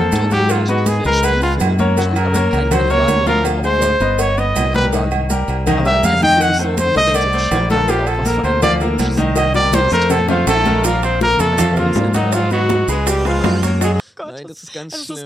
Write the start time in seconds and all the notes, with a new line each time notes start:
Already playing: A#3 A4 C5
0.12 G#2, cowbell, high conga, low agogo, maracas
0.31 F#3 F#4 G4 F#5, high conga, maracas
0.49 F4, cowbell, high conga, low agogo, maracas
0.68 B3 F#4 B4 D#5, high conga, maracas
0.86 G#4, cowbell, high conga, low agogo, maracas
1.04 C#2 G#3 G#4 A#4 B4, high conga, maracas
1.23 B4, cowbell, high conga, low agogo, maracas
1.41 G#3 F4 G#4 B4, high conga, maracas
1.60 F#2, cowbell, high conga, low timbale, low agogo, maracas
1.79 A#3 A#4 C#5, cowbell, high conga, maracas
1.97 F#3 F#4 F#5, cowbell, high conga, low agogo, maracas
2.16 A#4, high conga, low agogo, maracas
2.34 A#3 A#4 C#5, cowbell, high conga, maracas
2.53 C#2, high conga, low agogo, maracas
2.71 F#3 F#4 C5 F#5, cowbell, high conga, low conga, low agogo, maracas
2.90 A#3 A#4 C#5, high conga, maracas
3.08 D2, cowbell, high conga, low timbale, low agogo, maracas
3.26 F3 F4 A#4 F5, high conga, maracas
3.45 cowbell, high conga, low agogo, maracas
3.63 G#3 G#4 C5, high conga, maracas
3.82 cowbell, high conga, low agogo, maracas
4.00 G1 B3 B4 D#5, high conga, maracas
4.18 C#5, cowbell, high conga, low agogo, maracas
4.37 B3 B4 D#5, high conga, maracas
4.56 C2, cowbell, high conga, low timbale, low agogo, maracas
4.74 G3 G4 A#4 B4, cowbell, high conga, maracas
4.92 D#3 D#4 D#5, cowbell, high conga, low agogo, maracas
5.11 high conga, low agogo, maracas
5.30 G3 G4 A#4, cowbell, high conga, maracas
5.48 C2, high conga, low agogo, maracas
5.67 D#3 D#4 D#5, cowbell, high conga, low conga, low agogo, maracas
5.85 G3 G4 A#4 E5, high conga, maracas
6.03 F2 F5, cowbell, high conga, low agogo, maracas
6.22 D#3 D#4 D#5 G5, high conga, maracas
6.40 F#5, cowbell, high conga, low agogo, maracas
6.59 A3 A4 C5, high conga, maracas
6.77 C5, cowbell, high conga, low agogo, maracas
6.96 C2 A3 A4 C5 D#5, high conga, maracas
7.14 D5, cowbell, high conga, low agogo, maracas
7.33 A3 A4 C5, high conga, maracas
7.51 A#1, cowbell, high conga, low timbale, low agogo, maracas
7.70 A3 A4 A#4, cowbell, high conga, maracas
7.88 F3 F4 G4 F5, cowbell, high conga, low agogo, maracas
8.07 A4, high conga, low agogo, maracas
8.25 A#3 A4 A#4, cowbell, high conga, maracas
8.44 D2 C5, high conga, low agogo, maracas
8.62 F3 F4 D5 F5, cowbell, high conga, low conga, low agogo, maracas
8.81 A#3 A4 A#4, high conga, maracas
8.99 C2, cowbell, high conga, low timbale, low agogo, maracas
9.17 D#3 D#4 D#5, high conga, maracas
9.36 D#5, cowbell, high bongo, high conga, low agogo, maracas
9.54 G3 G4 A#4 D5, high bongo, high conga, maracas
9.72 C5, cowbell, high bongo, high conga, low agogo, maracas
9.91 F2 A3 A4 A#4 C5, high conga, maracas
10.10 A4, cowbell, low bongo, high conga, low agogo, maracas
10.28 F3 A3 F4 A4 C5, low bongo, high conga, maracas
10.47 A#1 A3 A4, cowbell, low bongo, high conga, low timbale, low agogo, maracas
10.65 A3 A4 A#4, cowbell, low bongo, high conga, maracas
10.84 F3 A#3 F4 A#4 F5, high bongo, high conga, high timbale, maracas
11.03 C4 C5, high bongo, high conga, high timbale, maracas
11.21 A#3 A4 A#4, high bongo, high conga, low timbale, maracas
11.39 F2 A3 A4, high bongo, high conga, high timbale, maracas
11.58 F3 F4 F5, high bongo, high conga, low conga, high timbale, maracas
11.76 F3 A#3 F4 A4 A#4, high conga, low conga, high timbale, maracas
11.95 G#2, high bongo, low bongo, high conga, low timbale, maracas
12.14 D#3 F#3 D#4 F#4 F#5, high bongo, high conga, high timbale, maracas
12.32 F3 F4, high bongo, high conga, high timbale, maracas
12.51 F#3 B3 F#4 B4 D#5, high bongo, high conga, maracas
12.69 high bongo, high conga, high timbale, low timbale, maracas
12.88 C#2 G#3 G#4 B4, high bongo, high conga, maracas
13.07 G3 G4, high bongo, high conga, high timbale, maracas
13.25 F3 G#3 F4 G#4 B4, high bongo, high conga, high timbale, maracas
13.44 F#2, high bongo, low bongo, high conga, high timbale, low timbale, maracas
13.63 A#3 A#4 C#5, high conga, high timbale, maracas
13.81 F#3 G#3 F#4 G#4 F#5, high bongo, high conga, high timbale, maracas
13.94 G#3 G#4